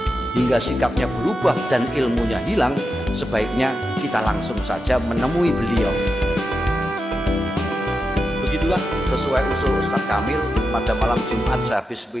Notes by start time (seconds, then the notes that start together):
Already playing: G3 C4 E4 A4
0.06 B1, kick, closed hi-hat
0.22 closed hi-hat
0.37 A1, snare
0.52 closed hi-hat
0.66 C2 G3 C4 E4 A4, closed hi-hat
0.82 closed hi-hat
0.96 B1 F#3 B3 E4 F#4 B4, kick, closed hi-hat
1.12 closed hi-hat
1.27 closed hi-hat
1.42 B2, closed hi-hat
1.57 snare
1.72 closed hi-hat
1.87 B1 E4, closed hi-hat
2.02 closed hi-hat
2.17 B1 E4, kick, closed hi-hat
2.32 closed hi-hat
2.47 B1, closed hi-hat
2.62 closed hi-hat
2.77 B4, snare
2.92 E2, closed hi-hat
3.07 G1 G3 B3 D4 B4, kick, closed hi-hat
3.22 G#1, closed hi-hat
3.37 G1 F#4, closed hi-hat
3.52 closed hi-hat
3.67 closed hi-hat
3.82 G2, closed hi-hat
3.97 snare
4.12 closed hi-hat
4.27 E2 E4, kick, closed hi-hat
4.43 closed hi-hat
4.57 D4, kick, closed hi-hat
4.73 closed hi-hat
4.87 D2, kick, closed hi-hat
5.02 closed hi-hat
5.17 G1 G4, snare
5.32 closed hi-hat
5.46 F1 G3 B3 D4 B4, closed hi-hat
5.62 closed hi-hat
5.76 E1 G3 D4 E4 B4 D5 G5 B5 E6, kick, crash
6.07 muted clean electric guitar stroke, kick, closed hi-hat
6.21 E1 G3 D4 E4 B4, kick
6.37 G4, snare, closed hi-hat, tambourine
6.51 E1 G3 D4 E4 B4
6.66 E2 G3 D4 E4 B4, kick, closed hi-hat
6.81 muted clean electric guitar stroke, closed hi-hat
6.96 E4, muted clean electric guitar stroke, closed hi-hat
7.11 E1 G3 D4 E4 B4
7.26 E2 G3 D4 E4 B4, muted clean electric guitar stroke, kick, closed hi-hat
7.41 muted clean electric guitar stroke
7.57 E2 G4, muted clean electric guitar stroke, snare, closed hi-hat, tambourine
7.72 G3 D4 E4 B4
7.87 B1 G3 D4 E4 B4, open hi-hat
8.02 F1, muted clean electric guitar stroke
8.16 E1 G3 D4 E4 G4 B4, kick, closed hi-hat
8.46 muted clean electric guitar stroke, kick, closed hi-hat
8.61 E1 G3 D4 E4 B4, kick
8.76 A4, snare, closed hi-hat, tambourine
8.92 E1 G3 D4 E4 B4
9.06 E2 G3 D4 E4 B4, kick, closed hi-hat
9.22 muted clean electric guitar stroke
9.36 G4, muted clean electric guitar stroke, kick, closed hi-hat
9.51 E1 G3 D4 E4 B4
9.66 E2 G3 D4 E4 G4, kick, closed hi-hat
9.81 muted clean electric guitar stroke
9.96 G4, muted clean electric guitar stroke, snare, closed hi-hat, tambourine
10.11 D2 G3 D4 E4 B4
10.26 C#2 G3 D4 E4 B4, open hi-hat
10.42 C2
10.56 B1 A3 E4 F#4 B4 F#5 A5, kick, closed hi-hat
10.87 muted clean electric guitar stroke, kick, closed hi-hat
11.01 B1 A3 E4 F#4 B4, kick
11.16 A4, snare, closed hi-hat, tambourine
11.31 B1 A3 E4 F#4 B4
11.46 B2 A3 E4 F#4 B4, kick, closed hi-hat
11.61 muted clean electric guitar stroke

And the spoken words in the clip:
hingga sikapnya berubah dan ilmunya hilang, sebaiknya kita langsung saja menemui beliau. Begitulah sesuai usul Ustadz Kamil pada malam Jumat sehabis